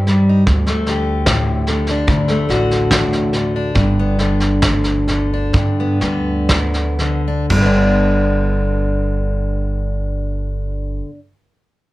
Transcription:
Already playing: steel-string acoustic guitar G2 C4 D#4 G4, upright bass G2
0.07 steel-string acoustic guitar G3, snare
0.29 steel-string acoustic guitar D#4
0.46 upright bass D2, steel-string acoustic guitar D2, kick, snare
0.66 steel-string acoustic guitar A3, snare
0.86 steel-string acoustic guitar D3 G4, snare
1.26 steel-string acoustic guitar A2, kick, snare
1.67 steel-string acoustic guitar D3, snare
1.87 steel-string acoustic guitar D4, snare
2.07 steel-string acoustic guitar D2, upright bass D3, kick, snare
2.28 steel-string acoustic guitar A3, snare
2.49 upright bass A1, steel-string acoustic guitar D3 F#4, snare
2.71 snare
2.91 steel-string acoustic guitar A2, kick, snare
3.13 snare
3.33 steel-string acoustic guitar D3, snare
3.56 steel-string acoustic guitar D4
3.75 upright bass G1, steel-string acoustic guitar G2, kick, snare
3.99 steel-string acoustic guitar B3
4.19 steel-string acoustic guitar D3 D4, snare
4.40 snare
4.62 steel-string acoustic guitar D2, kick, snare
4.84 snare
5.08 steel-string acoustic guitar D3, snare
5.34 steel-string acoustic guitar D4
5.53 upright bass G2, steel-string acoustic guitar G2, kick, snare
5.80 steel-string acoustic guitar B3
6.01 upright bass D2, steel-string acoustic guitar D3 B3, snare
6.49 steel-string acoustic guitar D2, kick, snare
6.74 snare
6.99 steel-string acoustic guitar D3, snare
7.28 steel-string acoustic guitar D4
7.50 upright bass G1, steel-string acoustic guitar G2, kick, crash
7.56 steel-string acoustic guitar D3
7.62 steel-string acoustic guitar B3
7.66 steel-string acoustic guitar D4

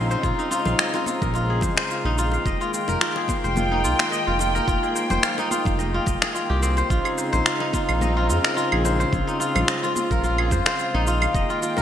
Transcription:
Already playing: analog synth bass A#1, string section C#3 G#3 C4 D#4, kora D#4 F4 G#4 A#4 C5 D#5
0.11 kora C5, shaker
0.23 analog synth bass A#1, kora F4, kick, shaker
0.39 kora D#4, shaker
0.51 kora F4, shaker
0.65 analog synth bass A#1, kora F5, high bongo, low conga, shaker
0.79 kora D#5, finger snap, shaker
0.94 kora F4, high bongo, shaker
1.06 kora F4, high conga, shaker
1.22 analog synth bass A#1, kora A#4, kick, low conga, shaker
1.34 kora F4, high bongo, shaker
1.50 kora G#4
1.61 analog synth bass F2, kora C5, kick, low conga, shaker
1.77 kora C5, finger snap, high bongo
1.91 kora F4, shaker
2.05 analog synth bass A#1, kora D#4
2.18 kora F4, shaker
2.32 kora F5, high bongo, shaker
2.46 analog synth bass F1, string section D#3 A#3 G5, kora D#5, kick, shaker
2.61 kora F4, shaker
2.74 kora F4, shaker
2.88 analog synth bass F1, kora A#4, high bongo, shaker
3.01 kora F4, finger snap, shaker
3.16 kora G#4, high bongo
3.28 kora C5, kick, high conga, shaker
3.44 analog synth bass F1, kora C5, shaker
3.56 kora F4, high conga, low conga, shaker
3.72 kora D#4
3.84 analog synth bass C2, kora F4, shaker
3.99 kora F5, finger snap, shaker
4.12 kora D#5, shaker
4.27 analog synth bass F1, kora F4
4.39 kora F4, high bongo, shaker
4.55 kora A#4, shaker
4.68 analog synth bass F1, kora F4, kick, shaker
4.83 kora G#4, shaker
4.95 kora C5, shaker
5.10 analog synth bass F1, kora C5, high bongo, low conga, shaker
5.23 kora F4, finger snap, shaker
5.38 kora D#4, high bongo, shaker
5.51 kora F4, high conga, shaker
5.65 analog synth bass F1, kora F5, kick, low conga, shaker
5.79 kora D#5, high bongo, shaker
5.94 kora F4
6.06 analog synth bass F1, kora D#5, kick, low conga, shaker
6.22 kora G#4, finger snap, high bongo, shaker
6.35 kora F4, shaker
6.50 analog synth bass C2, kora G4
6.62 kora C4, shaker
6.77 kora C5, high bongo, shaker
6.90 analog synth bass A#1, string section C#3 G#3 C4 D#4, kora F4, kick, shaker
7.05 kora G#4, claves, shaker
7.18 kora C5, shaker
7.33 analog synth bass A#1, kora C5, high bongo, shaker
7.46 kora F4, finger snap, shaker
7.60 kora D#4, high bongo
7.73 kora F4, kick, high conga, shaker
7.89 analog synth bass A#1, kora F5, claves, shaker
8.01 kora D#5, high conga, low conga, shaker
8.17 kora F4
8.29 analog synth bass F2, kora F4, shaker
8.44 kora A#4, finger snap, shaker
8.57 kora F4, shaker
8.72 analog synth bass A#1, kora G#4, claves
8.85 kora C5, high bongo, shaker
9.00 kora C5, shaker
9.13 analog synth bass A#1, kora F4, string section F4, kick, shaker
9.27 kora D#4, shaker
9.40 kora F4, shaker
9.55 analog synth bass A#1, kora F5, high bongo, low conga, claves, shaker
9.68 kora D#5, finger snap, shaker
9.83 kora F4, high bongo, shaker
9.96 kora F4, high conga, shaker
10.11 analog synth bass A#1, kora A#4, kick, low conga, shaker
10.24 kora F4, high bongo, shaker
10.38 kora G#4, claves
10.51 analog synth bass F2, kora C5, kick, low conga, shaker
10.66 kora C5, finger snap, high bongo, shaker
10.79 kora F4, shaker
10.94 analog synth bass A#1, kora D#4
11.07 kora F4, shaker
11.22 kora F5, high bongo, claves, shaker
11.34 analog synth bass F1, string section D#3 G#3 A#3 G5, kora D#5, kick, shaker
11.50 kora F4, shaker
11.62 kora F4, shaker
11.77 analog synth bass F1, kora A#4, high bongo, shaker

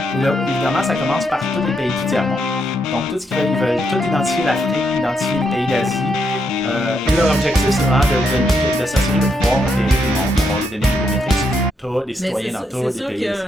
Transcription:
0.00 distorted electric guitar G3 D4, lead electric guitar G4 G5
0.12 distorted electric guitar C3 G3
0.23 distorted electric guitar C3 G3, lead electric guitar F4 F5
0.47 distorted electric guitar C3 G3 C4
0.69 lead electric guitar D#4 D#5
0.83 distorted electric guitar C3 G3
0.95 distorted electric guitar D#3 A#3 D#4
1.19 muted distorted electric guitar stroke
1.30 lead electric guitar D4 D5
1.42 distorted electric guitar C3 G3
1.54 distorted electric guitar C3 G3
1.65 lead electric guitar D4 D5
1.89 distorted electric guitar G3 D4
2.02 distorted electric guitar C3 G3
2.13 distorted electric guitar C3 G3, lead electric guitar C4 C5
2.37 distorted electric guitar C3 G3 C4
2.74 distorted electric guitar C3 G3
2.84 distorted electric guitar D#3 A#3 D#4
3.08 muted distorted electric guitar stroke
3.31 distorted electric guitar C3 G3, lead electric guitar D#4 D#5
3.42 distorted electric guitar C3 G3
3.54 lead electric guitar D#4 D#5
3.79 distorted electric guitar G3 D4, lead electric guitar G4 G5
3.91 distorted electric guitar C3 G3
4.00 distorted electric guitar C3 G3, lead electric guitar F4 F5
4.26 distorted electric guitar C3 G3 C4
4.48 lead electric guitar D#4 D#5
4.63 distorted electric guitar C3 G3
4.73 distorted electric guitar D#3 A#3 D#4
4.97 muted distorted electric guitar stroke
5.05 lead electric guitar D#4 D#5
5.21 distorted electric guitar C3 G3
5.34 distorted electric guitar C3 G3
5.42 lead electric guitar G5
5.46 lead electric guitar G4
5.68 distorted electric guitar G3 D4
5.80 distorted electric guitar C3 G3
5.88 distorted electric guitar C3 G3, lead electric guitar G4 G5
6.14 distorted electric guitar C3 G3 C4
6.49 distorted electric guitar G#3 D#4 G#4
6.73 distorted electric guitar C3 G3 C4
6.96 distorted electric guitar A#3 F4
7.07 fingered electric bass C2, distorted electric guitar C3 G3, lead electric guitar D#4 D#5, kick, crash
7.20 fingered electric bass C2, distorted electric guitar C3 G3
7.31 lead electric guitar D#4 D#5, closed hi-hat
7.54 fingered electric bass G2, distorted electric guitar G3 D4, lead electric guitar G4 G5, kick, snare, closed hi-hat
7.66 fingered electric bass C2, distorted electric guitar C3 G3, closed hi-hat
7.78 fingered electric bass C2, distorted electric guitar C3 G3, lead electric guitar F4 F5, closed hi-hat
8.01 fingered electric bass C2, distorted electric guitar C3 G3 C4, kick, closed hi-hat
8.24 lead electric guitar D#4 D#5, closed hi-hat
8.36 fingered electric bass C2, distorted electric guitar C3 G3
8.48 fingered electric bass D#2, distorted electric guitar D#3 A#3 D#4, kick, snare, closed hi-hat
8.71 muted distorted electric guitar stroke, muted fingered electric bass stroke, closed hi-hat
8.84 lead electric guitar D4 D5
8.95 fingered electric bass C2, distorted electric guitar C3 G3, kick, closed hi-hat
9.06 fingered electric bass C2, distorted electric guitar C3 G3, closed hi-hat
9.19 lead electric guitar D4 D5, closed hi-hat
9.40 fingered electric bass G2, distorted electric guitar G3 D4, kick, snare, closed hi-hat
9.52 fingered electric bass C2, distorted electric guitar C3 G3
9.64 fingered electric bass C2, distorted electric guitar C3 G3, lead electric guitar C4 C5
9.68 closed hi-hat
9.87 fingered electric bass C2, distorted electric guitar C3 G3 C4, kick, closed hi-hat
10.03 closed hi-hat
10.15 closed hi-hat
10.24 fingered electric bass C2, distorted electric guitar C3 G3, closed hi-hat
10.36 fingered electric bass D#2, distorted electric guitar D#3 A#3 D#4, kick, snare, closed hi-hat
10.50 closed hi-hat
10.59 muted fingered electric bass stroke, muted distorted electric guitar stroke, closed hi-hat
10.82 fingered electric bass C2, distorted electric guitar C3 G3, lead electric guitar D#4 D#5, kick, closed hi-hat
10.95 fingered electric bass C2, distorted electric guitar C3 G3
11.05 lead electric guitar D#4 D#5, closed hi-hat
11.28 fingered electric bass G2, distorted electric guitar G3 D4, lead electric guitar G4 G5, kick, snare, closed hi-hat
11.41 fingered electric bass C2, distorted electric guitar C3 G3, closed hi-hat
11.53 fingered electric bass C2, distorted electric guitar C3 G3, lead electric guitar F4 F5, closed hi-hat

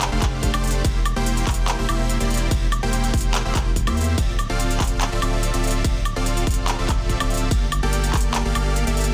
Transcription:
0.01 clap, closed hi-hat, ride
0.12 sub bass F1, supersaw synth A3 D4 G4 C5 F5
0.22 sub bass F1, kick, clap, closed hi-hat
0.43 kick, closed hi-hat
0.54 sub bass F1, supersaw synth A3 D4 G4 C5 D5, closed hi-hat, high woodblock
0.64 closed hi-hat
0.67 closed hi-hat
0.71 closed hi-hat
0.85 sub bass E1, kick, closed hi-hat, ride
1.05 closed hi-hat, high woodblock
1.16 sub bass E1, supersaw synth A#3 E4 G4 C5 G5
1.26 closed hi-hat
1.37 closed hi-hat
1.47 sub bass E1, kick, clap, closed hi-hat
1.51 closed hi-hat
1.54 closed hi-hat
1.68 clap, closed hi-hat, ride
1.79 sub bass E1, supersaw synth A#3 E4 G4 C5 E5
1.89 sub bass E1, supersaw synth A#3 E4 G4 C5 E5, closed hi-hat, high woodblock
2.10 closed hi-hat
2.20 sub bass E1, supersaw synth A#3 E4 G4 C5 D5, closed hi-hat
2.30 closed hi-hat
2.34 closed hi-hat
2.37 closed hi-hat
2.51 sub bass E1, supersaw synth A#3 G4, kick, closed hi-hat, ride
2.72 closed hi-hat, high woodblock
2.83 sub bass E1, supersaw synth A#3 E4 G4 C5 G5
2.93 closed hi-hat
3.04 closed hi-hat
3.14 sub bass E1, supersaw synth A#3 E4 G4 C5, kick, closed hi-hat
3.17 closed hi-hat
3.21 closed hi-hat
3.35 clap, closed hi-hat, ride
3.45 sub bass E1, supersaw synth A#3 E4 G4 C5 E5
3.55 sub bass E1, supersaw synth A#3 E4 G4 C5 G5, kick, clap, closed hi-hat
3.76 kick, closed hi-hat
3.87 sub bass E2, supersaw synth A#3 E4 G4 C5 E5, closed hi-hat, high woodblock
3.97 closed hi-hat
4.01 closed hi-hat
4.04 closed hi-hat
4.18 sub bass D1, supersaw synth C4 F4 A4 D5 E5, kick, closed hi-hat, ride
4.39 closed hi-hat, high woodblock
4.50 sub bass D1, supersaw synth C4 F4 A4 D5 F5
4.60 closed hi-hat
4.70 closed hi-hat
4.80 sub bass D1, supersaw synth C4 F4 A4 D5 F5, kick, clap, closed hi-hat
4.84 closed hi-hat
4.87 closed hi-hat
5.01 clap, closed hi-hat, ride
5.12 sub bass D1, supersaw synth C4 F4 A4 D5 E5
5.22 sub bass D1, supersaw synth C4 F4 A4 D5 E5, closed hi-hat, high woodblock
5.43 closed hi-hat
5.54 sub bass D1, supersaw synth C4 F4 A4 D5 E5, closed hi-hat
5.64 closed hi-hat
5.67 closed hi-hat
5.71 closed hi-hat
5.84 sub bass D1, supersaw synth C4 F4 A4 E5, kick, closed hi-hat, ride
6.05 closed hi-hat, high woodblock
6.16 sub bass D1, supersaw synth C4 F4 A4 D5 F5
6.26 closed hi-hat
6.37 closed hi-hat
6.47 sub bass D1, supersaw synth C4 A4, kick, closed hi-hat
6.51 closed hi-hat
6.54 closed hi-hat
6.68 clap, closed hi-hat, ride
6.79 sub bass D1, supersaw synth C4 F4 A4 D5 E5
6.89 sub bass D1, supersaw synth C4 F4 A4 D5 E5, kick, clap, closed hi-hat
7.10 kick, closed hi-hat
7.20 sub bass D1, supersaw synth C4 F4 A4 D5 E5, closed hi-hat, high woodblock
7.30 closed hi-hat
7.34 closed hi-hat
7.37 closed hi-hat
7.51 sub bass G1, supersaw synth A#3 G4 F5, kick, closed hi-hat, ride
7.72 closed hi-hat, high woodblock
7.83 sub bass G1, supersaw synth A#3 G4 A4 D5 G5
7.93 closed hi-hat
8.04 closed hi-hat
8.14 sub bass G1, supersaw synth A#3 G4 D5 G5, kick, clap, closed hi-hat
8.17 closed hi-hat
8.21 closed hi-hat
8.34 clap, closed hi-hat, ride
8.45 sub bass G1, supersaw synth A#3 G4 A4 D5 F5
8.55 sub bass G1, supersaw synth A#3 G4 A4 D5 F5, closed hi-hat, high woodblock
8.76 closed hi-hat
8.87 sub bass G1, supersaw synth A#3 G4 A4 D5 E5, closed hi-hat
8.97 closed hi-hat
9.01 closed hi-hat
9.04 closed hi-hat

